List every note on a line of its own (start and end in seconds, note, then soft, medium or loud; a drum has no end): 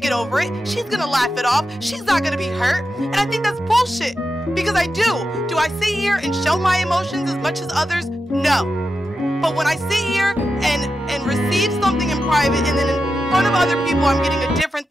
0.02 0.93 G#2 medium
0.02 0.24 B3 medium
0.02 0.30 C#5 medium
0.32 0.74 F#4 medium
0.32 0.63 B4 medium
0.62 0.94 G#4 medium
0.91 1.38 D#3 medium
0.91 1.12 B3 medium
0.91 1.81 F#4 medium
1.21 1.63 G#4 medium
1.51 1.74 G#2 medium
1.79 2.01 A#3 soft
2.09 2.99 F#2 medium
2.09 2.30 C#4 medium
2.09 2.66 C#5 medium
2.39 2.81 F#4 medium
2.68 3.23 B4 medium
2.97 3.45 C#3 medium
2.97 3.19 C#4 medium
3.28 3.83 A#4 medium
3.28 3.70 A#4 medium
3.56 3.80 F#2 medium
3.87 4.08 A#3 medium
4.16 5.06 E2 medium
4.16 4.38 B3 medium
4.16 4.48 D#5 medium
4.46 4.88 E4 medium
4.46 4.78 C#5 medium
4.76 5.05 B4 medium
5.05 5.52 B2 medium
5.05 5.26 B3 medium
5.05 5.67 A#4 medium
5.35 5.76 G#4 medium
5.64 5.87 E2 medium
5.64 6.09 G#4 medium
5.93 6.14 A#3 medium
6.23 7.13 F#2 medium
6.23 6.44 C#4 medium
6.23 6.55 A#4 medium
6.53 6.94 F#4 medium
6.53 6.84 B4 medium
6.82 7.12 C#5 medium
7.11 7.58 C#3 medium
7.11 7.33 C#4 medium
7.11 8.00 F#4 medium
7.42 7.83 A#4 medium
7.70 7.94 F#2 medium
8.01 8.21 A#3 medium
8.29 9.19 F#2 medium
8.29 8.51 C#4 medium
8.29 8.61 C#5 medium
8.59 9.01 F#4 medium
8.59 8.75 B4 medium
8.74 8.89 A#4 medium
8.88 9.19 G#4 medium
9.17 9.65 C#3 medium
9.17 9.40 C#4 medium
9.17 9.77 F#4 medium
9.48 9.90 B4 medium
9.77 10.01 F#2 medium
9.77 10.39 A#4 medium
10.07 10.28 B3 medium
10.36 11.07 C#2 medium
10.36 12.42 C#3 medium
10.36 10.57 B3 medium
10.36 12.45 B3 medium
10.36 12.42 B3 medium
10.36 12.42 D#4 medium
10.36 12.42 E4 medium
10.36 14.46 F#4 medium
10.36 10.67 G#4 medium
10.36 12.14 G#5 medium
10.36 frame drum medium
10.66 11.08 B4 medium
10.66 10.98 B4 medium
10.97 11.18 A#4 medium
11.18 11.29 A#4 medium
11.24 11.72 G#2 medium
11.24 11.46 B3 medium
11.24 11.87 G#4 medium
11.24 frame drum soft
11.55 11.76 G#4 medium
11.83 12.31 C#2 medium
11.83 12.26 B3 medium
11.83 12.43 B4 medium
11.83 frame drum soft
12.13 frame drum soft
12.22 12.69 C#6 medium
12.42 13.13 D#2 medium
12.42 14.48 D#3 medium
12.42 12.64 A#3 medium
12.42 14.48 C#4 medium
12.42 14.21 C#4 loud
12.42 12.71 A#4 medium
12.42 frame drum medium
12.73 13.14 A#4 medium
12.73 13.05 C#5 medium
13.03 13.35 B4 medium
13.31 13.78 A#2 medium
13.31 13.52 A#3 medium
13.31 13.92 A#4 medium
13.31 frame drum soft
13.61 13.82 A#4 medium
13.87 14.37 D#2 medium
13.87 14.32 C#4 medium
13.87 14.61 A#5 medium
13.91 14.52 C#5 medium
13.91 14.61 C#6 soft
13.91 frame drum soft
13.98 14.61 D#6 soft
14.20 14.51 D#4 medium
14.20 frame drum soft
14.49 14.61 E2 medium
14.49 14.61 E3 medium
14.49 14.61 B3 medium
14.49 14.61 E4 loud
14.49 14.61 G#4 medium
14.49 14.61 B4 medium
14.49 14.61 D#5 medium
14.49 frame drum medium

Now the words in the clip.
get over it. She's going to laugh it off. She's not going to be hurt. And I think that's bullshit because I do. Do I sit here and show my emotions as much as others? No. But when I sit here and and receive something in private and then front of other people I'm getting a different